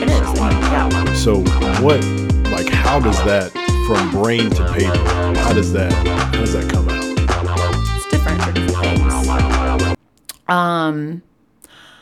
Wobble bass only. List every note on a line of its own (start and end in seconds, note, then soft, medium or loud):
0.08 0.89 C2 medium
0.91 1.04 F2 loud
1.46 1.72 C2 loud
2.85 3.26 C2 loud
4.51 5.33 F2 medium
5.35 5.48 A1 loud
5.90 6.16 F2 loud
7.29 7.70 F2 loud
8.68 8.94 F2 loud
8.96 9.78 C2 loud
9.80 9.93 F2 loud